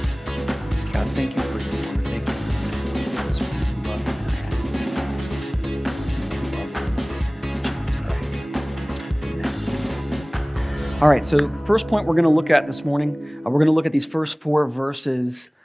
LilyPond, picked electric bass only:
\new Staff \with { instrumentName = "Picked electric bass" } { \clef bass \time 4/4 \key cis \minor \tempo 4 = 134 r8 cis,8. gis,,8. cis,8. r16 cis,8. cis,16 | r8 cis,8. gis,,8. cis,8. r16 cis,8. b,,16~ | b,,8 cis,8. gis,,8. cis,8. r16 cis,8. cis,16 | r8 cis,8. gis,,8. cis,8. r16 cis,8. cis,16 |
r8 cis,8. gis,,8. cis,8. r16 cis,8. cis,16 | r8 cis,8. gis,,8. cis,8. r16 cis,8 cis,8~ | cis,2. r4 | r1 | }